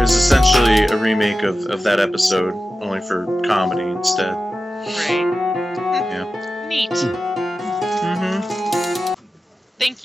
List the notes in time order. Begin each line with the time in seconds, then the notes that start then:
Already playing: F#1
0.09 F1 F3 F4, closed hi-hat
0.20 F#1
0.31 F#1 F#3 F#4, kick, open hi-hat
0.43 closed hi-hat
0.54 G#3 G#4, clap, closed hi-hat
0.65 closed hi-hat
0.77 closed hi-hat
0.88 A3 A4, closed hi-hat
1.22 G#3 G#4
1.45 F3 F4
1.68 F#3 F#4
1.91 F3 F4
2.13 F#3 F#4
2.36 G#3 G#4
2.70 A3 A4
3.27 F3 F4
3.50 F#3 F#4
3.73 F3 F4
3.95 F#3 F#4
4.18 G#3 G#4
4.52 A3 A4
4.86 G#3 G#4
5.09 F3 F4
5.32 F#3 F#4
5.54 F3 F4
5.77 F#3 F#4
6.00 G#3 G#4
6.34 A3 A4
6.91 F3 F4
7.14 F#3 F#4
7.36 F3 F4
7.59 F#3 F#4
7.82 G#3 G#4
8.16 A3 A4
8.50 G#3 G#4
8.72 F3 F4, closed hi-hat, crash
8.84 closed hi-hat
8.95 F#3 F#4, closed hi-hat
9.07 closed hi-hat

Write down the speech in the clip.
was essentially a remake of, of that episode, only for comedy instead. Right. Yeah. Neat. Mm-hmm. Thank